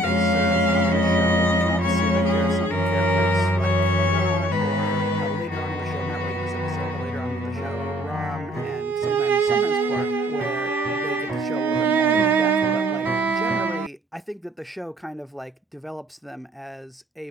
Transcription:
<<
  \new Staff \with { instrumentName = "Cello" } { \time 3/4 \key cis \dorian \tempo 4 = 67 eis''4 dis''4 cis''8 gis'8 | ais'4 cis''4 b'4 | fis'2~ fis'8 r8 | dis''8 dis''8 dis''8 dis''8 d''8 d''8 |
cis''8 cis''8 cis''8 cis''8 cis''8 cis''8 | }
  \new Staff \with { instrumentName = "Cello" } { \time 3/4 \key cis \dorian cis'2 cis'4 | cis'4 cis'4 b4 | b2 ais4 | gis'2 g'4 |
dis'2 e'4 | }
  \new Staff \with { instrumentName = "Cello" } { \clef bass \time 3/4 \key cis \dorian gis2 gis4 | e4 e4 dis4 | dis4 dis8 b,8 cis8 dis8 | r4 b4 d'4 |
b4 g4 g4 | }
  \new Staff \with { instrumentName = "Cello" } { \clef bass \time 3/4 \key cis \dorian eis,2. | fis,2 gis,4 | fis,2. | b,8 b,8 b,8 b,8 b,8 b,8 |
b,8 b,8 b,8 b,8 b,8 b,8 | }
>>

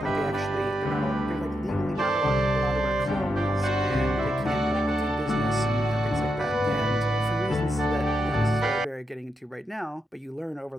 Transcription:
<<
  \new Staff \with { instrumentName = "Bandoneon" } { \time 4/4 \key d \mixolydian \tempo 4 = 108 << { e''8 d''4 r2 a''8~ | a''4 r8 g''8 g''8 fis''4 e''8 | fis''8 g''16 a''8. fis''2 b''8~ | b''4. a''8 a''8 g''8 a''8 b''8 | } \\ { <g' b'>8 <g' b'>2 r4 <c'' d''>8~ | <c'' d''>4. r8 <c'' d''>8 <c'' d''>4. | <a' d''>8. <d'' fis''>8. <a' d''>2 <d'' fis''>8~ | <d'' fis''>4. r8 <d'' fis''>4. <f'' g''>8 | } >> }
  \new Staff \with { instrumentName = "Violin section" } { \time 4/4 \key d \mixolydian e'8 d'4 r2 a'8~ | a'4 r8 g'8 g'8 fis'4 e'8 | fis'8 g'16 a'8. fis'2 b'8~ | b'4. a'8 a'8 g'8 a'8 b'8 | }
  \new Staff \with { instrumentName = "Grand piano" } { \clef bass \time 4/4 \key d \mixolydian <g,, g, d g b g'>4. <d, d g b g'>4. <g,, g, d g b g'>8 r8 | <c, c d g c' g'>4. <g,, g, d g c' g'>4. <c, c d g c' g'>8 r32 b,,32 c,32 cis,32 | <d, d fis a fis'>4. <a,, a, d fis a fis'>4. <d, d fis a fis'>8 r32 fis,,32 g,,32 aes,,32 | <a,, a, d fis a fis'>4. <d, d fis a fis'>4. <a,, a, d fis a fis'>8 r8 | }
  \new Staff \with { instrumentName = "Double bass" } { \clef bass \time 4/4 \key d \mixolydian g,,4. d,4. g,,8 r8 | c,4. g,,4. c,8 c,8 | d,4. a,,4. d,8 g,,8 | a,,4. d,4. a,,8 r8 | }
>>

